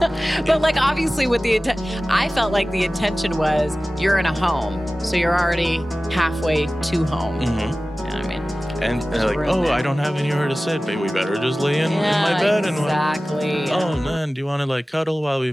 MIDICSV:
0, 0, Header, 1, 5, 480
1, 0, Start_track
1, 0, Tempo, 517241
1, 1407, Time_signature, 4, 2, 24, 8
1, 13148, End_track
2, 0, Start_track
2, 0, Title_t, "Analog synth pad"
2, 0, Program_c, 0, 89
2, 0, Note_on_c, 0, 54, 72
2, 0, Note_on_c, 0, 59, 60
2, 0, Note_on_c, 0, 63, 65
2, 0, Note_on_c, 0, 68, 77
2, 1366, Note_off_c, 0, 68, 0
2, 1368, Note_off_c, 0, 59, 0
2, 1384, Note_off_c, 0, 63, 0
2, 1402, Note_on_c, 0, 64, 65
2, 1402, Note_on_c, 0, 69, 80
2, 1406, Note_on_c, 0, 61, 65
2, 3305, Note_off_c, 0, 64, 0
2, 3307, Note_off_c, 0, 61, 0
2, 3321, Note_on_c, 0, 63, 68
2, 3326, Note_on_c, 0, 59, 65
2, 5206, Note_off_c, 0, 54, 0
2, 5208, Note_off_c, 0, 69, 0
2, 5225, Note_off_c, 0, 63, 0
2, 5245, Note_on_c, 0, 68, 82
2, 5246, Note_on_c, 0, 52, 74
2, 5246, Note_on_c, 0, 61, 67
2, 7147, Note_off_c, 0, 52, 0
2, 7147, Note_off_c, 0, 61, 0
2, 7170, Note_on_c, 0, 54, 71
2, 7171, Note_on_c, 0, 63, 69
2, 9049, Note_off_c, 0, 59, 0
2, 9049, Note_off_c, 0, 68, 0
2, 9069, Note_off_c, 0, 54, 0
2, 9070, Note_off_c, 0, 63, 0
2, 9097, Note_on_c, 0, 54, 71
2, 9097, Note_on_c, 0, 61, 67
2, 9097, Note_on_c, 0, 69, 80
2, 9099, Note_on_c, 0, 64, 68
2, 10993, Note_off_c, 0, 61, 0
2, 10994, Note_off_c, 0, 64, 0
2, 11009, Note_on_c, 0, 59, 70
2, 11009, Note_on_c, 0, 63, 66
2, 12895, Note_off_c, 0, 54, 0
2, 12895, Note_off_c, 0, 69, 0
2, 12909, Note_off_c, 0, 63, 0
2, 12929, Note_on_c, 0, 68, 90
2, 12930, Note_on_c, 0, 61, 69
2, 12931, Note_on_c, 0, 52, 83
2, 13148, Note_off_c, 0, 52, 0
2, 13148, Note_off_c, 0, 59, 0
2, 13148, Note_off_c, 0, 61, 0
2, 13148, Note_off_c, 0, 68, 0
2, 13148, End_track
3, 0, Start_track
3, 0, Title_t, "Upright piano"
3, 0, Program_c, 1, 0
3, 0, Control_c, 1, 64, 127
3, 0, Note_on_c, 1, 54, 66
3, 0, Note_on_c, 1, 56, 58
3, 91, Note_on_c, 1, 51, 82
3, 203, Note_off_c, 1, 51, 0
3, 212, Note_off_c, 1, 54, 0
3, 212, Note_on_c, 1, 54, 60
3, 324, Note_off_c, 1, 54, 0
3, 446, Note_off_c, 1, 56, 0
3, 446, Note_on_c, 1, 56, 63
3, 561, Note_off_c, 1, 56, 0
3, 561, Note_on_c, 1, 54, 55
3, 633, Note_off_c, 1, 54, 0
3, 682, Note_on_c, 1, 51, 81
3, 799, Note_off_c, 1, 51, 0
3, 802, Note_on_c, 1, 54, 57
3, 919, Note_off_c, 1, 54, 0
3, 925, Note_on_c, 1, 51, 60
3, 1040, Note_off_c, 1, 51, 0
3, 1158, Note_on_c, 1, 54, 61
3, 1274, Note_on_c, 1, 56, 59
3, 1276, Note_off_c, 1, 54, 0
3, 1395, Note_off_c, 1, 56, 0
3, 1397, Note_on_c, 1, 52, 64
3, 1418, Control_c, 1, 64, 0
3, 1516, Note_off_c, 1, 52, 0
3, 1587, Control_c, 1, 64, 127
3, 1638, Note_on_c, 1, 54, 58
3, 1750, Note_on_c, 1, 57, 59
3, 1756, Note_off_c, 1, 54, 0
3, 1873, Note_off_c, 1, 57, 0
3, 1875, Note_on_c, 1, 54, 68
3, 1983, Note_on_c, 1, 52, 73
3, 1995, Note_off_c, 1, 54, 0
3, 2109, Note_off_c, 1, 52, 0
3, 2114, Note_on_c, 1, 54, 61
3, 2235, Note_off_c, 1, 54, 0
3, 2358, Note_on_c, 1, 57, 64
3, 2476, Note_off_c, 1, 57, 0
3, 2481, Note_on_c, 1, 54, 59
3, 2553, Note_off_c, 1, 54, 0
3, 2596, Note_on_c, 1, 52, 79
3, 2715, Note_off_c, 1, 52, 0
3, 2718, Note_on_c, 1, 54, 56
3, 2836, Note_off_c, 1, 54, 0
3, 2840, Note_on_c, 1, 52, 66
3, 2957, Note_off_c, 1, 52, 0
3, 3081, Note_on_c, 1, 54, 61
3, 3198, Note_off_c, 1, 54, 0
3, 3198, Note_on_c, 1, 57, 62
3, 3316, Note_off_c, 1, 57, 0
3, 3319, Note_on_c, 1, 54, 65
3, 3338, Control_c, 1, 64, 0
3, 3434, Note_on_c, 1, 51, 78
3, 3437, Note_off_c, 1, 54, 0
3, 3487, Control_c, 1, 64, 127
3, 3554, Note_off_c, 1, 51, 0
3, 3559, Note_on_c, 1, 54, 63
3, 3677, Note_off_c, 1, 54, 0
3, 3799, Note_on_c, 1, 57, 68
3, 3917, Note_off_c, 1, 57, 0
3, 3917, Note_on_c, 1, 54, 61
3, 3991, Note_off_c, 1, 54, 0
3, 4039, Note_on_c, 1, 51, 83
3, 4157, Note_off_c, 1, 51, 0
3, 4158, Note_on_c, 1, 54, 61
3, 4277, Note_off_c, 1, 54, 0
3, 4281, Note_on_c, 1, 51, 61
3, 4398, Note_off_c, 1, 51, 0
3, 4525, Note_on_c, 1, 54, 62
3, 4640, Note_off_c, 1, 54, 0
3, 4648, Note_on_c, 1, 57, 65
3, 4761, Note_off_c, 1, 57, 0
3, 4761, Note_on_c, 1, 54, 63
3, 4878, Note_off_c, 1, 54, 0
3, 4882, Note_on_c, 1, 51, 74
3, 4999, Note_off_c, 1, 51, 0
3, 5006, Note_on_c, 1, 54, 64
3, 5121, Note_off_c, 1, 54, 0
3, 5242, Note_on_c, 1, 59, 74
3, 5257, Control_c, 1, 64, 0
3, 5354, Note_on_c, 1, 56, 56
3, 5359, Note_off_c, 1, 59, 0
3, 5404, Control_c, 1, 64, 127
3, 5429, Note_off_c, 1, 56, 0
3, 5482, Note_on_c, 1, 52, 80
3, 5598, Note_off_c, 1, 52, 0
3, 5603, Note_on_c, 1, 56, 61
3, 5718, Note_on_c, 1, 52, 72
3, 5719, Note_off_c, 1, 56, 0
3, 5836, Note_off_c, 1, 52, 0
3, 5957, Note_on_c, 1, 56, 58
3, 6076, Note_off_c, 1, 56, 0
3, 6080, Note_on_c, 1, 59, 66
3, 6195, Note_on_c, 1, 56, 68
3, 6197, Note_off_c, 1, 59, 0
3, 6315, Note_off_c, 1, 56, 0
3, 6318, Note_on_c, 1, 52, 89
3, 6437, Note_off_c, 1, 52, 0
3, 6444, Note_on_c, 1, 56, 64
3, 6560, Note_off_c, 1, 56, 0
3, 6680, Note_on_c, 1, 59, 70
3, 6797, Note_off_c, 1, 59, 0
3, 6804, Note_on_c, 1, 56, 63
3, 6874, Note_off_c, 1, 56, 0
3, 6925, Note_on_c, 1, 52, 85
3, 7040, Note_off_c, 1, 52, 0
3, 7048, Note_on_c, 1, 56, 63
3, 7162, Note_off_c, 1, 56, 0
3, 7167, Note_on_c, 1, 51, 72
3, 7180, Control_c, 1, 64, 0
3, 7281, Note_off_c, 1, 51, 0
3, 7325, Control_c, 1, 64, 127
3, 7410, Note_on_c, 1, 54, 66
3, 7522, Note_off_c, 1, 54, 0
3, 7522, Note_on_c, 1, 56, 62
3, 7638, Note_off_c, 1, 56, 0
3, 7642, Note_on_c, 1, 54, 70
3, 7757, Note_on_c, 1, 51, 85
3, 7758, Note_off_c, 1, 54, 0
3, 7873, Note_on_c, 1, 54, 60
3, 7876, Note_off_c, 1, 51, 0
3, 7994, Note_off_c, 1, 54, 0
3, 8114, Note_on_c, 1, 56, 66
3, 8235, Note_off_c, 1, 56, 0
3, 8235, Note_on_c, 1, 54, 66
3, 8310, Note_off_c, 1, 54, 0
3, 8354, Note_on_c, 1, 59, 64
3, 8475, Note_off_c, 1, 59, 0
3, 8476, Note_on_c, 1, 63, 64
3, 8594, Note_on_c, 1, 54, 71
3, 8595, Note_off_c, 1, 63, 0
3, 8714, Note_off_c, 1, 54, 0
3, 8836, Note_on_c, 1, 59, 87
3, 8955, Note_off_c, 1, 59, 0
3, 8955, Note_on_c, 1, 51, 82
3, 9075, Note_off_c, 1, 51, 0
3, 9075, Note_on_c, 1, 52, 72
3, 9100, Control_c, 1, 64, 0
3, 9195, Note_off_c, 1, 52, 0
3, 9271, Control_c, 1, 64, 127
3, 9316, Note_on_c, 1, 54, 63
3, 9436, Note_off_c, 1, 54, 0
3, 9438, Note_on_c, 1, 57, 66
3, 9557, Note_off_c, 1, 57, 0
3, 9561, Note_on_c, 1, 54, 73
3, 9678, Note_off_c, 1, 54, 0
3, 9682, Note_on_c, 1, 52, 84
3, 9798, Note_off_c, 1, 52, 0
3, 9803, Note_on_c, 1, 54, 64
3, 9919, Note_off_c, 1, 54, 0
3, 10045, Note_on_c, 1, 57, 66
3, 10160, Note_off_c, 1, 57, 0
3, 10162, Note_on_c, 1, 54, 66
3, 10233, Note_off_c, 1, 54, 0
3, 10281, Note_on_c, 1, 52, 86
3, 10398, Note_off_c, 1, 52, 0
3, 10408, Note_on_c, 1, 54, 64
3, 10522, Note_off_c, 1, 54, 0
3, 10532, Note_on_c, 1, 52, 69
3, 10644, Note_off_c, 1, 52, 0
3, 10762, Note_on_c, 1, 54, 67
3, 10878, Note_off_c, 1, 54, 0
3, 10886, Note_on_c, 1, 57, 67
3, 10997, Note_on_c, 1, 54, 70
3, 11000, Note_off_c, 1, 57, 0
3, 11017, Control_c, 1, 64, 0
3, 11116, Note_off_c, 1, 54, 0
3, 11122, Note_on_c, 1, 51, 86
3, 11182, Control_c, 1, 64, 127
3, 11238, Note_off_c, 1, 51, 0
3, 11241, Note_on_c, 1, 54, 69
3, 11358, Note_off_c, 1, 54, 0
3, 11486, Note_on_c, 1, 57, 80
3, 11600, Note_off_c, 1, 57, 0
3, 11601, Note_on_c, 1, 54, 67
3, 11672, Note_off_c, 1, 54, 0
3, 11726, Note_on_c, 1, 51, 96
3, 11840, Note_off_c, 1, 51, 0
3, 11854, Note_on_c, 1, 54, 69
3, 11964, Note_off_c, 1, 54, 0
3, 11964, Note_on_c, 1, 51, 73
3, 12080, Note_off_c, 1, 51, 0
3, 12210, Note_on_c, 1, 54, 70
3, 12322, Note_off_c, 1, 54, 0
3, 12326, Note_on_c, 1, 57, 67
3, 12440, Note_off_c, 1, 57, 0
3, 12446, Note_on_c, 1, 54, 76
3, 12560, Note_off_c, 1, 54, 0
3, 12566, Note_on_c, 1, 51, 93
3, 12680, Note_off_c, 1, 51, 0
3, 12685, Note_on_c, 1, 54, 72
3, 12800, Note_off_c, 1, 54, 0
3, 12919, Note_on_c, 1, 59, 81
3, 12940, Control_c, 1, 64, 0
3, 13037, Note_off_c, 1, 59, 0
3, 13038, Note_on_c, 1, 56, 72
3, 13109, Control_c, 1, 64, 127
3, 13111, Note_off_c, 1, 56, 0
3, 13148, End_track
4, 0, Start_track
4, 0, Title_t, "Sub bass"
4, 0, Program_c, 2, 38
4, 0, Note_on_c, 2, 32, 79
4, 1381, Note_off_c, 2, 32, 0
4, 1405, Note_on_c, 2, 30, 78
4, 3302, Note_off_c, 2, 30, 0
4, 3322, Note_on_c, 2, 35, 84
4, 5220, Note_off_c, 2, 35, 0
4, 5235, Note_on_c, 2, 37, 82
4, 7137, Note_off_c, 2, 37, 0
4, 7168, Note_on_c, 2, 32, 89
4, 9063, Note_off_c, 2, 32, 0
4, 13148, End_track
5, 0, Start_track
5, 0, Title_t, "Drums"
5, 204, Note_on_c, 9, 82, 63
5, 297, Note_off_c, 9, 82, 0
5, 325, Note_on_c, 9, 82, 34
5, 417, Note_off_c, 9, 82, 0
5, 445, Note_on_c, 9, 82, 23
5, 538, Note_off_c, 9, 82, 0
5, 684, Note_on_c, 9, 82, 60
5, 776, Note_off_c, 9, 82, 0
5, 803, Note_on_c, 9, 82, 34
5, 896, Note_off_c, 9, 82, 0
5, 922, Note_on_c, 9, 82, 26
5, 1015, Note_off_c, 9, 82, 0
5, 1160, Note_on_c, 9, 82, 60
5, 1253, Note_off_c, 9, 82, 0
5, 1286, Note_on_c, 9, 82, 34
5, 1378, Note_off_c, 9, 82, 0
5, 1406, Note_on_c, 9, 82, 24
5, 1499, Note_off_c, 9, 82, 0
5, 1649, Note_on_c, 9, 82, 62
5, 1741, Note_off_c, 9, 82, 0
5, 1767, Note_on_c, 9, 82, 35
5, 1860, Note_off_c, 9, 82, 0
5, 1889, Note_on_c, 9, 82, 26
5, 1982, Note_off_c, 9, 82, 0
5, 2127, Note_on_c, 9, 82, 63
5, 2220, Note_off_c, 9, 82, 0
5, 2248, Note_on_c, 9, 82, 35
5, 2341, Note_off_c, 9, 82, 0
5, 2368, Note_on_c, 9, 82, 24
5, 2461, Note_off_c, 9, 82, 0
5, 2609, Note_on_c, 9, 82, 58
5, 2702, Note_off_c, 9, 82, 0
5, 2729, Note_on_c, 9, 82, 33
5, 2822, Note_off_c, 9, 82, 0
5, 2850, Note_on_c, 9, 82, 26
5, 2943, Note_off_c, 9, 82, 0
5, 3090, Note_on_c, 9, 82, 58
5, 3183, Note_off_c, 9, 82, 0
5, 3211, Note_on_c, 9, 82, 34
5, 3304, Note_off_c, 9, 82, 0
5, 3327, Note_on_c, 9, 82, 22
5, 3419, Note_off_c, 9, 82, 0
5, 3566, Note_on_c, 9, 82, 56
5, 3659, Note_off_c, 9, 82, 0
5, 3683, Note_on_c, 9, 82, 32
5, 3776, Note_off_c, 9, 82, 0
5, 3797, Note_on_c, 9, 82, 24
5, 3890, Note_off_c, 9, 82, 0
5, 4043, Note_on_c, 9, 82, 61
5, 4136, Note_off_c, 9, 82, 0
5, 4159, Note_on_c, 9, 82, 34
5, 4252, Note_off_c, 9, 82, 0
5, 4282, Note_on_c, 9, 82, 23
5, 4375, Note_off_c, 9, 82, 0
5, 4523, Note_on_c, 9, 82, 57
5, 4616, Note_off_c, 9, 82, 0
5, 4639, Note_on_c, 9, 82, 31
5, 4732, Note_off_c, 9, 82, 0
5, 4765, Note_on_c, 9, 82, 26
5, 4857, Note_off_c, 9, 82, 0
5, 4999, Note_on_c, 9, 82, 57
5, 5092, Note_off_c, 9, 82, 0
5, 5121, Note_on_c, 9, 82, 33
5, 5214, Note_off_c, 9, 82, 0
5, 5243, Note_on_c, 9, 82, 22
5, 5336, Note_off_c, 9, 82, 0
5, 5482, Note_on_c, 9, 82, 59
5, 5575, Note_off_c, 9, 82, 0
5, 5603, Note_on_c, 9, 82, 31
5, 5696, Note_off_c, 9, 82, 0
5, 5728, Note_on_c, 9, 82, 25
5, 5821, Note_off_c, 9, 82, 0
5, 5964, Note_on_c, 9, 82, 61
5, 6057, Note_off_c, 9, 82, 0
5, 6083, Note_on_c, 9, 82, 33
5, 6176, Note_off_c, 9, 82, 0
5, 6200, Note_on_c, 9, 82, 22
5, 6293, Note_off_c, 9, 82, 0
5, 6444, Note_on_c, 9, 82, 56
5, 6537, Note_off_c, 9, 82, 0
5, 6560, Note_on_c, 9, 82, 33
5, 6653, Note_off_c, 9, 82, 0
5, 6684, Note_on_c, 9, 82, 27
5, 6777, Note_off_c, 9, 82, 0
5, 6923, Note_on_c, 9, 82, 56
5, 7016, Note_off_c, 9, 82, 0
5, 7044, Note_on_c, 9, 82, 36
5, 7137, Note_off_c, 9, 82, 0
5, 7167, Note_on_c, 9, 82, 26
5, 7260, Note_off_c, 9, 82, 0
5, 7402, Note_on_c, 9, 82, 60
5, 7495, Note_off_c, 9, 82, 0
5, 7520, Note_on_c, 9, 82, 33
5, 7612, Note_off_c, 9, 82, 0
5, 7640, Note_on_c, 9, 82, 25
5, 7733, Note_off_c, 9, 82, 0
5, 7880, Note_on_c, 9, 82, 60
5, 7973, Note_off_c, 9, 82, 0
5, 7998, Note_on_c, 9, 82, 36
5, 8090, Note_off_c, 9, 82, 0
5, 8124, Note_on_c, 9, 82, 23
5, 8217, Note_off_c, 9, 82, 0
5, 8364, Note_on_c, 9, 82, 58
5, 8456, Note_off_c, 9, 82, 0
5, 8484, Note_on_c, 9, 82, 34
5, 8577, Note_off_c, 9, 82, 0
5, 8608, Note_on_c, 9, 82, 28
5, 8701, Note_off_c, 9, 82, 0
5, 8840, Note_on_c, 9, 82, 60
5, 8933, Note_off_c, 9, 82, 0
5, 8964, Note_on_c, 9, 82, 36
5, 9056, Note_off_c, 9, 82, 0
5, 9083, Note_on_c, 9, 82, 25
5, 9175, Note_off_c, 9, 82, 0
5, 9324, Note_on_c, 9, 82, 66
5, 9417, Note_off_c, 9, 82, 0
5, 9446, Note_on_c, 9, 82, 35
5, 9539, Note_off_c, 9, 82, 0
5, 9563, Note_on_c, 9, 82, 27
5, 9656, Note_off_c, 9, 82, 0
5, 9800, Note_on_c, 9, 82, 68
5, 9893, Note_off_c, 9, 82, 0
5, 9924, Note_on_c, 9, 82, 37
5, 10017, Note_off_c, 9, 82, 0
5, 10043, Note_on_c, 9, 82, 26
5, 10135, Note_off_c, 9, 82, 0
5, 10285, Note_on_c, 9, 82, 67
5, 10378, Note_off_c, 9, 82, 0
5, 10409, Note_on_c, 9, 82, 36
5, 10502, Note_off_c, 9, 82, 0
5, 10529, Note_on_c, 9, 82, 28
5, 10622, Note_off_c, 9, 82, 0
5, 10768, Note_on_c, 9, 82, 67
5, 10861, Note_off_c, 9, 82, 0
5, 10889, Note_on_c, 9, 82, 38
5, 10981, Note_off_c, 9, 82, 0
5, 11013, Note_on_c, 9, 82, 27
5, 11106, Note_off_c, 9, 82, 0
5, 11252, Note_on_c, 9, 82, 70
5, 11345, Note_off_c, 9, 82, 0
5, 11372, Note_on_c, 9, 82, 39
5, 11465, Note_off_c, 9, 82, 0
5, 11493, Note_on_c, 9, 82, 28
5, 11586, Note_off_c, 9, 82, 0
5, 11726, Note_on_c, 9, 82, 71
5, 11819, Note_off_c, 9, 82, 0
5, 11844, Note_on_c, 9, 82, 38
5, 11937, Note_off_c, 9, 82, 0
5, 11964, Note_on_c, 9, 82, 26
5, 12057, Note_off_c, 9, 82, 0
5, 12200, Note_on_c, 9, 82, 68
5, 12293, Note_off_c, 9, 82, 0
5, 12320, Note_on_c, 9, 82, 37
5, 12413, Note_off_c, 9, 82, 0
5, 12441, Note_on_c, 9, 82, 29
5, 12534, Note_off_c, 9, 82, 0
5, 12680, Note_on_c, 9, 82, 71
5, 12773, Note_off_c, 9, 82, 0
5, 12807, Note_on_c, 9, 82, 42
5, 12899, Note_off_c, 9, 82, 0
5, 12923, Note_on_c, 9, 82, 29
5, 12924, Note_on_c, 9, 36, 108
5, 13016, Note_off_c, 9, 82, 0
5, 13017, Note_off_c, 9, 36, 0
5, 13148, End_track
0, 0, End_of_file